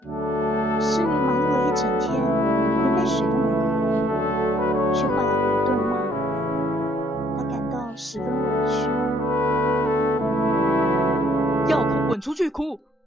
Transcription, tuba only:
X:1
M:6/8
L:1/8
Q:3/8=59
K:D
V:1 name="Tuba" clef=bass
D,,6 | C,,6 | D,,3 G,,,3 | A,,,2 z C,,2 z |
D,,6 | C,,6 |]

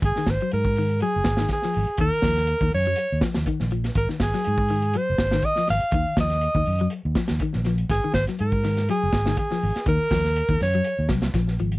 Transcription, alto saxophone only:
X:1
M:4/4
L:1/8
Q:"Swing 16ths" 1/4=122
K:Abmix
V:1 name="Alto saxophone"
A c B2 A2 A2 | B3 d2 z3 | B A3 c2 e f- | f e3 z4 |
A c B2 A2 A2 | B3 d2 z3 |]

